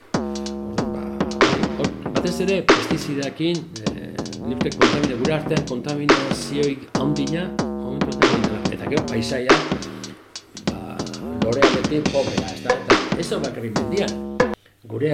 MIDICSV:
0, 0, Header, 1, 3, 480
1, 0, Start_track
1, 0, Tempo, 425532
1, 160, Time_signature, 4, 2, 24, 8
1, 16398, End_track
2, 0, Start_track
2, 0, Title_t, "808-style bass"
2, 0, Program_c, 0, 38
2, 161, Note_on_c, 0, 37, 118
2, 852, Note_off_c, 0, 37, 0
2, 881, Note_on_c, 0, 37, 100
2, 1341, Note_off_c, 0, 37, 0
2, 1359, Note_on_c, 0, 37, 106
2, 1601, Note_on_c, 0, 49, 97
2, 1618, Note_off_c, 0, 37, 0
2, 1715, Note_off_c, 0, 49, 0
2, 1720, Note_on_c, 0, 37, 100
2, 1835, Note_off_c, 0, 37, 0
2, 1840, Note_on_c, 0, 37, 106
2, 2071, Note_off_c, 0, 37, 0
2, 2080, Note_on_c, 0, 27, 114
2, 2311, Note_off_c, 0, 27, 0
2, 2320, Note_on_c, 0, 30, 106
2, 2435, Note_off_c, 0, 30, 0
2, 2440, Note_on_c, 0, 39, 98
2, 2901, Note_off_c, 0, 39, 0
2, 3279, Note_on_c, 0, 27, 102
2, 3740, Note_off_c, 0, 27, 0
2, 4360, Note_on_c, 0, 28, 98
2, 4706, Note_off_c, 0, 28, 0
2, 4720, Note_on_c, 0, 28, 105
2, 4960, Note_on_c, 0, 40, 98
2, 4977, Note_off_c, 0, 28, 0
2, 5188, Note_off_c, 0, 40, 0
2, 5199, Note_on_c, 0, 28, 104
2, 5545, Note_off_c, 0, 28, 0
2, 5560, Note_on_c, 0, 28, 100
2, 5673, Note_off_c, 0, 28, 0
2, 5680, Note_on_c, 0, 28, 102
2, 5910, Note_off_c, 0, 28, 0
2, 5920, Note_on_c, 0, 27, 114
2, 6151, Note_off_c, 0, 27, 0
2, 6160, Note_on_c, 0, 27, 103
2, 6275, Note_off_c, 0, 27, 0
2, 6280, Note_on_c, 0, 27, 100
2, 7087, Note_off_c, 0, 27, 0
2, 7119, Note_on_c, 0, 30, 109
2, 7360, Note_on_c, 0, 39, 96
2, 7377, Note_off_c, 0, 30, 0
2, 7479, Note_on_c, 0, 30, 98
2, 7496, Note_off_c, 0, 39, 0
2, 7594, Note_off_c, 0, 30, 0
2, 7838, Note_on_c, 0, 37, 117
2, 8531, Note_off_c, 0, 37, 0
2, 8559, Note_on_c, 0, 37, 102
2, 9021, Note_off_c, 0, 37, 0
2, 9039, Note_on_c, 0, 37, 105
2, 9280, Note_on_c, 0, 49, 97
2, 9297, Note_off_c, 0, 37, 0
2, 9394, Note_off_c, 0, 49, 0
2, 9400, Note_on_c, 0, 37, 98
2, 9516, Note_off_c, 0, 37, 0
2, 9521, Note_on_c, 0, 37, 103
2, 9751, Note_off_c, 0, 37, 0
2, 9760, Note_on_c, 0, 27, 116
2, 9991, Note_off_c, 0, 27, 0
2, 10000, Note_on_c, 0, 30, 104
2, 10116, Note_off_c, 0, 30, 0
2, 10121, Note_on_c, 0, 39, 98
2, 10581, Note_off_c, 0, 39, 0
2, 10959, Note_on_c, 0, 27, 99
2, 11421, Note_off_c, 0, 27, 0
2, 12041, Note_on_c, 0, 28, 102
2, 12386, Note_off_c, 0, 28, 0
2, 12400, Note_on_c, 0, 28, 103
2, 12639, Note_on_c, 0, 40, 96
2, 12656, Note_off_c, 0, 28, 0
2, 12868, Note_off_c, 0, 40, 0
2, 12879, Note_on_c, 0, 28, 100
2, 13225, Note_off_c, 0, 28, 0
2, 13240, Note_on_c, 0, 28, 98
2, 13355, Note_off_c, 0, 28, 0
2, 13360, Note_on_c, 0, 28, 104
2, 13591, Note_off_c, 0, 28, 0
2, 13600, Note_on_c, 0, 27, 116
2, 13831, Note_off_c, 0, 27, 0
2, 13840, Note_on_c, 0, 27, 108
2, 13956, Note_off_c, 0, 27, 0
2, 13960, Note_on_c, 0, 27, 103
2, 14767, Note_off_c, 0, 27, 0
2, 14799, Note_on_c, 0, 30, 107
2, 15041, Note_on_c, 0, 39, 98
2, 15057, Note_off_c, 0, 30, 0
2, 15160, Note_on_c, 0, 30, 102
2, 15177, Note_off_c, 0, 39, 0
2, 15274, Note_off_c, 0, 30, 0
2, 15520, Note_on_c, 0, 37, 114
2, 16212, Note_off_c, 0, 37, 0
2, 16241, Note_on_c, 0, 37, 105
2, 16398, Note_off_c, 0, 37, 0
2, 16398, End_track
3, 0, Start_track
3, 0, Title_t, "Drums"
3, 159, Note_on_c, 9, 42, 77
3, 272, Note_off_c, 9, 42, 0
3, 399, Note_on_c, 9, 42, 67
3, 512, Note_off_c, 9, 42, 0
3, 520, Note_on_c, 9, 42, 80
3, 632, Note_off_c, 9, 42, 0
3, 880, Note_on_c, 9, 42, 64
3, 993, Note_off_c, 9, 42, 0
3, 1359, Note_on_c, 9, 36, 89
3, 1472, Note_off_c, 9, 36, 0
3, 1480, Note_on_c, 9, 42, 81
3, 1593, Note_off_c, 9, 42, 0
3, 1600, Note_on_c, 9, 38, 122
3, 1713, Note_off_c, 9, 38, 0
3, 1720, Note_on_c, 9, 36, 88
3, 1833, Note_off_c, 9, 36, 0
3, 1840, Note_on_c, 9, 36, 98
3, 1840, Note_on_c, 9, 42, 85
3, 1953, Note_off_c, 9, 36, 0
3, 1953, Note_off_c, 9, 42, 0
3, 2079, Note_on_c, 9, 42, 75
3, 2080, Note_on_c, 9, 36, 106
3, 2192, Note_off_c, 9, 42, 0
3, 2193, Note_off_c, 9, 36, 0
3, 2440, Note_on_c, 9, 36, 98
3, 2440, Note_on_c, 9, 42, 80
3, 2553, Note_off_c, 9, 36, 0
3, 2553, Note_off_c, 9, 42, 0
3, 2560, Note_on_c, 9, 42, 76
3, 2673, Note_off_c, 9, 42, 0
3, 2800, Note_on_c, 9, 42, 71
3, 2913, Note_off_c, 9, 42, 0
3, 3039, Note_on_c, 9, 38, 120
3, 3152, Note_off_c, 9, 38, 0
3, 3279, Note_on_c, 9, 36, 89
3, 3392, Note_off_c, 9, 36, 0
3, 3400, Note_on_c, 9, 42, 75
3, 3513, Note_off_c, 9, 42, 0
3, 3639, Note_on_c, 9, 42, 87
3, 3752, Note_off_c, 9, 42, 0
3, 4001, Note_on_c, 9, 42, 77
3, 4113, Note_off_c, 9, 42, 0
3, 4240, Note_on_c, 9, 42, 65
3, 4352, Note_off_c, 9, 42, 0
3, 4360, Note_on_c, 9, 42, 83
3, 4361, Note_on_c, 9, 36, 100
3, 4473, Note_off_c, 9, 36, 0
3, 4473, Note_off_c, 9, 42, 0
3, 4720, Note_on_c, 9, 42, 55
3, 4800, Note_off_c, 9, 42, 0
3, 4800, Note_on_c, 9, 42, 57
3, 4880, Note_off_c, 9, 42, 0
3, 4880, Note_on_c, 9, 42, 56
3, 4993, Note_off_c, 9, 42, 0
3, 5199, Note_on_c, 9, 36, 90
3, 5312, Note_off_c, 9, 36, 0
3, 5320, Note_on_c, 9, 42, 80
3, 5433, Note_off_c, 9, 42, 0
3, 5441, Note_on_c, 9, 38, 120
3, 5553, Note_off_c, 9, 38, 0
3, 5560, Note_on_c, 9, 36, 91
3, 5673, Note_off_c, 9, 36, 0
3, 5680, Note_on_c, 9, 36, 96
3, 5680, Note_on_c, 9, 42, 86
3, 5793, Note_off_c, 9, 36, 0
3, 5793, Note_off_c, 9, 42, 0
3, 5920, Note_on_c, 9, 36, 103
3, 5920, Note_on_c, 9, 42, 75
3, 6033, Note_off_c, 9, 36, 0
3, 6033, Note_off_c, 9, 42, 0
3, 6280, Note_on_c, 9, 36, 98
3, 6280, Note_on_c, 9, 42, 85
3, 6393, Note_off_c, 9, 36, 0
3, 6393, Note_off_c, 9, 42, 0
3, 6400, Note_on_c, 9, 42, 77
3, 6513, Note_off_c, 9, 42, 0
3, 6640, Note_on_c, 9, 42, 73
3, 6753, Note_off_c, 9, 42, 0
3, 6880, Note_on_c, 9, 38, 123
3, 6992, Note_off_c, 9, 38, 0
3, 7119, Note_on_c, 9, 36, 92
3, 7231, Note_off_c, 9, 36, 0
3, 7240, Note_on_c, 9, 42, 75
3, 7352, Note_off_c, 9, 42, 0
3, 7480, Note_on_c, 9, 42, 84
3, 7593, Note_off_c, 9, 42, 0
3, 7839, Note_on_c, 9, 42, 77
3, 7952, Note_off_c, 9, 42, 0
3, 8080, Note_on_c, 9, 42, 66
3, 8192, Note_off_c, 9, 42, 0
3, 8201, Note_on_c, 9, 42, 86
3, 8313, Note_off_c, 9, 42, 0
3, 8560, Note_on_c, 9, 42, 66
3, 8673, Note_off_c, 9, 42, 0
3, 9039, Note_on_c, 9, 36, 92
3, 9152, Note_off_c, 9, 36, 0
3, 9160, Note_on_c, 9, 42, 82
3, 9272, Note_off_c, 9, 42, 0
3, 9282, Note_on_c, 9, 38, 122
3, 9395, Note_off_c, 9, 38, 0
3, 9400, Note_on_c, 9, 36, 89
3, 9513, Note_off_c, 9, 36, 0
3, 9520, Note_on_c, 9, 36, 99
3, 9521, Note_on_c, 9, 42, 86
3, 9633, Note_off_c, 9, 36, 0
3, 9634, Note_off_c, 9, 42, 0
3, 9760, Note_on_c, 9, 36, 106
3, 9761, Note_on_c, 9, 42, 80
3, 9873, Note_off_c, 9, 36, 0
3, 9874, Note_off_c, 9, 42, 0
3, 10121, Note_on_c, 9, 36, 100
3, 10121, Note_on_c, 9, 42, 82
3, 10233, Note_off_c, 9, 36, 0
3, 10234, Note_off_c, 9, 42, 0
3, 10241, Note_on_c, 9, 42, 79
3, 10354, Note_off_c, 9, 42, 0
3, 10481, Note_on_c, 9, 42, 72
3, 10593, Note_off_c, 9, 42, 0
3, 10720, Note_on_c, 9, 38, 122
3, 10832, Note_off_c, 9, 38, 0
3, 10959, Note_on_c, 9, 36, 91
3, 11072, Note_off_c, 9, 36, 0
3, 11081, Note_on_c, 9, 42, 75
3, 11194, Note_off_c, 9, 42, 0
3, 11321, Note_on_c, 9, 42, 84
3, 11434, Note_off_c, 9, 42, 0
3, 11681, Note_on_c, 9, 42, 78
3, 11794, Note_off_c, 9, 42, 0
3, 11921, Note_on_c, 9, 42, 68
3, 12034, Note_off_c, 9, 42, 0
3, 12041, Note_on_c, 9, 36, 99
3, 12041, Note_on_c, 9, 42, 82
3, 12154, Note_off_c, 9, 36, 0
3, 12154, Note_off_c, 9, 42, 0
3, 12402, Note_on_c, 9, 42, 58
3, 12482, Note_off_c, 9, 42, 0
3, 12482, Note_on_c, 9, 42, 55
3, 12561, Note_off_c, 9, 42, 0
3, 12561, Note_on_c, 9, 42, 57
3, 12674, Note_off_c, 9, 42, 0
3, 12879, Note_on_c, 9, 36, 94
3, 12992, Note_off_c, 9, 36, 0
3, 13000, Note_on_c, 9, 42, 82
3, 13113, Note_off_c, 9, 42, 0
3, 13121, Note_on_c, 9, 38, 122
3, 13234, Note_off_c, 9, 38, 0
3, 13240, Note_on_c, 9, 36, 88
3, 13353, Note_off_c, 9, 36, 0
3, 13359, Note_on_c, 9, 42, 84
3, 13360, Note_on_c, 9, 36, 97
3, 13472, Note_off_c, 9, 42, 0
3, 13473, Note_off_c, 9, 36, 0
3, 13599, Note_on_c, 9, 42, 78
3, 13599, Note_on_c, 9, 49, 105
3, 13600, Note_on_c, 9, 36, 107
3, 13712, Note_off_c, 9, 42, 0
3, 13712, Note_off_c, 9, 49, 0
3, 13713, Note_off_c, 9, 36, 0
3, 13959, Note_on_c, 9, 42, 84
3, 13960, Note_on_c, 9, 36, 104
3, 14072, Note_off_c, 9, 42, 0
3, 14073, Note_off_c, 9, 36, 0
3, 14080, Note_on_c, 9, 42, 80
3, 14193, Note_off_c, 9, 42, 0
3, 14321, Note_on_c, 9, 42, 74
3, 14322, Note_on_c, 9, 37, 85
3, 14434, Note_off_c, 9, 37, 0
3, 14434, Note_off_c, 9, 42, 0
3, 14561, Note_on_c, 9, 38, 120
3, 14674, Note_off_c, 9, 38, 0
3, 14800, Note_on_c, 9, 36, 96
3, 14912, Note_off_c, 9, 36, 0
3, 14921, Note_on_c, 9, 42, 79
3, 15034, Note_off_c, 9, 42, 0
3, 15161, Note_on_c, 9, 42, 84
3, 15274, Note_off_c, 9, 42, 0
3, 15521, Note_on_c, 9, 42, 83
3, 15634, Note_off_c, 9, 42, 0
3, 15761, Note_on_c, 9, 42, 71
3, 15873, Note_off_c, 9, 42, 0
3, 15881, Note_on_c, 9, 42, 86
3, 15994, Note_off_c, 9, 42, 0
3, 16242, Note_on_c, 9, 42, 67
3, 16243, Note_on_c, 9, 37, 87
3, 16355, Note_off_c, 9, 42, 0
3, 16356, Note_off_c, 9, 37, 0
3, 16398, End_track
0, 0, End_of_file